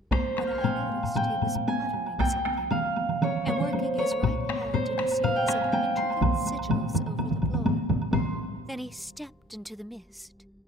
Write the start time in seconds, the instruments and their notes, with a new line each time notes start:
0.11 harp C5, taiko rim, taiko, taiko high, high woodblock
0.25 taiko high
0.38 taiko rim, taiko high, high woodblock
0.44 harp F6 G6
0.51 harp C6 C#6, taiko high, high woodblock
0.58 harp G5 G#5
0.64 harp F5, taiko low-mid, taiko high, high woodblock
0.78 taiko high
0.90 taiko high
1.03 taiko low-mid, taiko high, high woodblock
1.16 harp G5, taiko low-mid, taiko high, high woodblock
1.29 taiko high
1.42 taiko low-mid, taiko high, high woodblock
1.55 taiko low-mid, taiko high, high woodblock
1.68 harp G#5, taiko high, high woodblock
1.81 taiko high
1.93 taiko high, high woodblock
2.06 taiko high, high woodblock
2.19 harp G5, taiko rim, taiko, taiko high, high woodblock
2.33 taiko high
2.45 taiko rim, taiko high, high woodblock
2.58 taiko high, high woodblock
2.71 harp F5, taiko mid, taiko high, high woodblock
2.84 taiko high
2.96 taiko high, high woodblock
3.09 taiko mid, taiko high, high woodblock
3.22 harp C#5, taiko mid, taiko high, high woodblock
3.35 taiko high
3.47 harp C5, taiko mid, taiko high, high woodblock
3.60 taiko mid, taiko high
3.73 taiko high, high woodblock
3.86 taiko high
3.98 harp C#5, taiko high, high woodblock
4.11 taiko high, high woodblock
4.23 taiko, taiko low-mid, taiko high, high woodblock
4.36 taiko high
4.49 taiko rim, taiko high
4.61 taiko high, high woodblock
4.74 harp C5, taiko low-mid, taiko high, high woodblock
4.87 taiko high
4.99 taiko rim, taiko high, high woodblock
5.11 taiko high, high woodblock
5.24 harp F5, taiko low-mid, taiko high, high woodblock
5.36 harp G5, taiko high
5.47 harp G#5, taiko rim, taiko high, high woodblock
5.61 taiko high, high woodblock
5.72 harp G5, taiko high, high woodblock
5.86 taiko high
5.97 harp C6, taiko high, high woodblock
6.10 taiko high, high woodblock
6.21 taiko, taiko low-mid, taiko mid, taiko high, high woodblock
6.34 taiko high
6.46 taiko high, high woodblock
6.58 taiko high, high woodblock
6.70 taiko low-mid, taiko mid, taiko high, high woodblock
6.83 taiko high
6.94 taiko low-mid, taiko mid, taiko high, high woodblock
7.07 taiko high, high woodblock
7.19 taiko low-mid, taiko mid, taiko high, high woodblock
7.31 taiko low-mid, taiko mid, taiko high
7.42 taiko, taiko low-mid, taiko mid, taiko high, high woodblock
7.54 taiko low-mid, taiko mid, taiko high, high woodblock
7.65 taiko low-mid, taiko mid, taiko high, high woodblock
7.78 taiko high
7.89 taiko, taiko low-mid, taiko mid, taiko high, high woodblock
8.01 taiko high, high woodblock
8.12 harp C6, taiko, taiko low-mid, taiko mid, taiko high, high woodblock